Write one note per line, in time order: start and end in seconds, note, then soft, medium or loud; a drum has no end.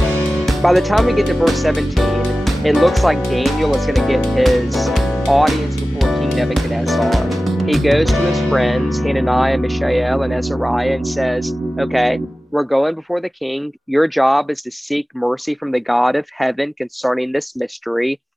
0.00 0.41 D2 loud
0.00 0.72 D3 medium
0.00 0.97 E3 medium
0.00 0.41 A3 medium
0.00 0.42 D4 medium
0.00 1.95 D4 medium
0.00 0.42 E4 medium
0.00 0.42 F#4 medium
0.00 0.97 F#4 medium
0.00 0.97 C#5 medium
0.00 0.42 C#5 loud
0.00 tambourine medium
0.26 ride medium
0.26 tambourine soft
0.48 0.77 C#2 medium
0.48 0.75 D5 medium
0.48 0.75 F#5 medium
0.48 kick medium
0.48 snare loud
0.48 clap loud
0.48 ride medium
0.48 tambourine loud
0.76 0.95 A1 loud
0.76 1.23 B4 medium
0.76 0.98 D5 medium
0.76 ride medium
0.76 tambourine medium
0.97 1.40 F#1 loud
0.97 1.96 F#3 medium
0.97 1.79 C4 loud
0.97 1.96 C4 medium
0.97 1.80 D4 medium
0.97 1.80 F#4 medium
0.97 1.95 A4 medium
0.97 1.80 A4 medium
0.97 1.80 D5 loud
0.97 kick loud
0.97 clap medium
0.97 ride medium
0.97 tambourine medium
1.26 ride medium
1.26 tambourine medium
1.47 1.90 F#1 medium
1.47 snare loud
1.47 clap medium
1.47 ride medium
1.47 tambourine medium
1.75 ride medium
1.75 tambourine medium
1.96 2.39 G1 loud
1.96 2.70 G2 medium
1.96 3.93 G3 medium
1.96 8.04 B3 medium
1.96 2.40 B3 medium
1.96 2.40 F#4 medium
1.96 2.40 G4 medium
1.96 5.96 A4 medium
1.96 2.40 A4 medium
1.96 2.40 D5 loud
1.96 3.93 F#5 medium
1.96 kick loud
1.96 ride medium
1.96 tambourine medium
2.24 ride medium
2.24 tambourine medium
2.47 2.89 D2 medium
2.47 kick medium
2.47 snare loud
2.47 clap loud
2.47 ride medium
2.47 tambourine loud
2.74 2.80 B3 loud
2.74 2.80 F#4 medium
2.74 2.81 G4 medium
2.74 2.81 A4 medium
2.74 2.81 D5 loud
2.74 ride medium
2.74 tambourine medium
2.85 3.41 B3 loud
2.85 3.41 F#4 medium
2.85 3.41 G4 medium
2.85 3.41 A4 medium
2.85 3.41 C#5 loud
2.85 snare soft
2.96 3.39 B1 medium
2.96 kick loud
2.96 clap medium
2.96 ride medium
2.96 tambourine medium
3.24 ride medium
3.24 tambourine medium
3.45 3.88 G1 loud
3.45 3.73 G5 medium
3.45 3.72 B5 medium
3.45 snare loud
3.45 clap medium
3.45 ride medium
3.45 tambourine medium
3.60 snare soft
3.73 4.21 B4 medium
3.73 4.21 D5 medium
3.73 ride medium
3.73 tambourine medium
3.96 4.38 A1 medium
3.96 4.70 A2 medium
3.96 5.99 G3 medium
3.96 4.39 B3 medium
3.96 5.99 C#4 medium
3.96 4.39 E4 medium
3.96 4.39 G4 medium
3.96 4.39 A4 medium
3.96 4.40 C#5 loud
3.96 kick loud
3.96 ride medium
3.96 tambourine medium
4.23 ride medium
4.23 tambourine medium
4.46 4.89 C#2 loud
4.46 kick loud
4.46 snare loud
4.46 clap loud
4.46 ride medium
4.46 tambourine loud
4.73 4.79 B3 medium
4.73 4.80 E4 medium
4.73 4.80 G4 medium
4.73 4.80 A4 medium
4.73 4.80 C#5 loud
4.73 ride medium
4.73 tambourine medium
4.85 5.42 B3 loud
4.85 5.43 E4 medium
4.85 5.43 G4 medium
4.85 5.43 A4 medium
4.85 4.91 B4 medium
4.85 snare soft
4.93 5.46 C#5 loud
4.93 kick loud
4.93 clap medium
4.93 ride medium
4.93 tambourine medium
4.97 5.40 B1 loud
5.25 ride medium
5.25 tambourine medium
5.48 5.93 C#2 medium
5.48 snare loud
5.48 clap medium
5.48 ride medium
5.48 tambourine medium
5.78 ride medium
5.78 tambourine medium
6.01 6.48 D2 medium
6.01 6.84 D3 medium
6.01 8.07 E3 medium
6.01 6.48 B3 medium
6.01 8.07 D4 medium
6.01 6.49 E4 medium
6.01 8.07 F#4 medium
6.01 6.49 F#4 medium
6.01 6.49 A4 medium
6.01 6.49 D5 medium
6.01 kick loud
6.01 ride medium
6.01 tambourine medium
6.31 ride medium
6.31 tambourine medium
6.56 7.05 E2 loud
6.56 kick medium
6.56 snare loud
6.56 clap loud
6.56 ride medium
6.56 tambourine loud
6.86 6.94 B3 loud
6.86 6.94 E4 medium
6.86 6.95 F#4 medium
6.86 6.95 A4 medium
6.86 6.95 D5 loud
6.86 ride medium
6.86 tambourine medium
6.99 7.66 B3 medium
6.99 7.67 E4 medium
6.99 7.67 F#4 medium
6.99 7.67 A4 medium
6.99 7.67 E5 loud
6.99 snare soft
7.13 7.65 F#2 medium
7.13 kick loud
7.13 snare medium
7.13 clap medium
7.13 tambourine medium
7.30 snare medium
7.47 high tom medium
7.47 tambourine medium
7.60 high tom medium
7.73 8.04 C#2 medium
7.73 clap medium
7.73 mid tom medium
7.73 tambourine medium
7.91 mid tom medium
8.05 12.25 D2 medium
8.05 12.25 E3 medium
8.05 12.22 B3 loud
8.05 12.25 B3 medium
8.05 12.25 D4 medium
8.05 12.24 E4 medium
8.05 12.24 F#4 medium
8.05 kick loud
8.05 clap medium
8.05 crash medium
8.10 12.27 F#4 medium
8.10 12.29 D5 loud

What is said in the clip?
by the time we get to verse 17, it looks like Daniel is going to get his audience before King Nebuchadnezzar. He goes to his friends, Hananiah, Mishael, and Azariah, and says, Okay, we're going before the king. Your job is to seek mercy from the God of heaven concerning this mystery.